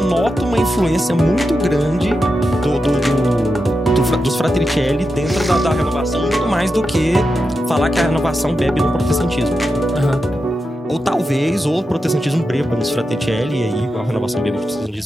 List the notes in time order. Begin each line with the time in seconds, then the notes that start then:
Already playing: B1 B2 D3 F#3 B3 D4 F#4 B4 C#6
0.03 closed hi-hat
0.09 closed hi-hat
0.16 A4, closed hi-hat
0.27 cross-stick
0.37 B1 F#3 B4, kick, closed hi-hat
0.57 B1 B2 F#4 B5, kick, closed hi-hat
0.78 E4, closed hi-hat
0.98 B3 F#4, closed hi-hat
1.19 B1 D4 G#4, kick, closed hi-hat
1.39 B2 A4, clap, closed hi-hat
1.60 G#4, closed hi-hat
1.81 closed hi-hat
2.01 B1 F#3, kick, closed hi-hat
2.11 cross-stick
2.22 B1 B2 F#4 D6, kick, closed hi-hat
2.42 F#2, kick, open hi-hat
2.53 B1 A4, kick
2.63 B3, cross-stick, closed hi-hat
2.73 B4
2.83 D4, closed hi-hat
2.89 closed hi-hat
2.94 G#4, closed hi-hat
2.99 closed hi-hat
3.04 B2 A4 D6, clap, closed hi-hat
3.11 closed hi-hat
3.18 closed hi-hat
3.24 B4, closed hi-hat
3.31 closed hi-hat
3.38 closed hi-hat
3.45 A4, closed hi-hat
3.55 cross-stick, closed hi-hat
3.65 B1 F#3 B4, kick, closed hi-hat
3.86 B1 D2 B2 D3 F#3 F#4 B5, kick, closed hi-hat
4.07 E4, closed hi-hat
4.27 B3 F#4, closed hi-hat
4.48 B1 D4 G#4, kick, closed hi-hat
4.68 B2 A4, clap, closed hi-hat
4.89 G#4, closed hi-hat
5.10 closed hi-hat
5.30 B1 F#3, kick, closed hi-hat
5.40 cross-stick
5.50 B1 B2 F#4 D6, kick, closed hi-hat
5.71 B1, kick, open hi-hat
5.81 B1 A4, kick
5.91 B3, closed hi-hat
6.02 B4
6.12 D4, closed hi-hat
6.22 G#4
6.33 B2 A4 C#6, clap, closed hi-hat
6.53 B4, closed hi-hat
6.60 closed hi-hat
6.67 closed hi-hat
6.74 A4, closed hi-hat
6.84 cross-stick
6.94 B1 F#3 B4, kick, closed hi-hat
7.15 B1 D2 B2 F#3 B3 F#4 B5, kick, closed hi-hat
7.36 E4, closed hi-hat
7.56 B3 F#4, closed hi-hat
7.76 B1 D4 G#4, kick, closed hi-hat
7.97 B2 A4, clap, closed hi-hat
8.17 G#4, closed hi-hat
8.38 closed hi-hat
8.58 B1 F#3, kick, closed hi-hat
8.69 cross-stick
8.79 B1 B2 F#4 D6, kick, closed hi-hat
9.00 F#2, kick, open hi-hat
9.10 B1 A4, kick
9.20 B3, cross-stick, closed hi-hat
9.31 B4
9.41 D4, closed hi-hat
9.46 closed hi-hat
9.51 G#4, closed hi-hat
9.56 closed hi-hat
9.61 B2 A4 D6, clap, closed hi-hat
9.68 closed hi-hat
9.75 closed hi-hat
9.82 B4, closed hi-hat
9.89 closed hi-hat
9.96 closed hi-hat
10.03 A4, closed hi-hat
10.13 cross-stick, closed hi-hat
10.23 B1 F#3 B4, kick, closed hi-hat
10.43 B2 D3 B3 F#4
10.64 E4
10.85 B3 F#4
11.05 D4 G#4
11.26 B2 A4
11.46 G#4
11.87 F#3
12.08 B2 F#4
12.39 A4
12.48 B3
12.59 B4
12.70 D4
12.80 G#4
12.90 B2 A4
13.11 B4
13.31 A4
13.52 F#3 B4
13.72 B2 F#4
13.93 E4
14.13 B3 F#4
14.34 D4 G#4
14.55 B2 A4
14.75 G#4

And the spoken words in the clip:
noto uma influência muito grande do, do, do- do dos Fratricelli dentro da, da renovação, muito mais do que falar que a renovação bebe no protestantismo. Aham. Ou talvez, ou o protestantismo breba nos Fraticelli, e aí a renovação beba no protestantismo,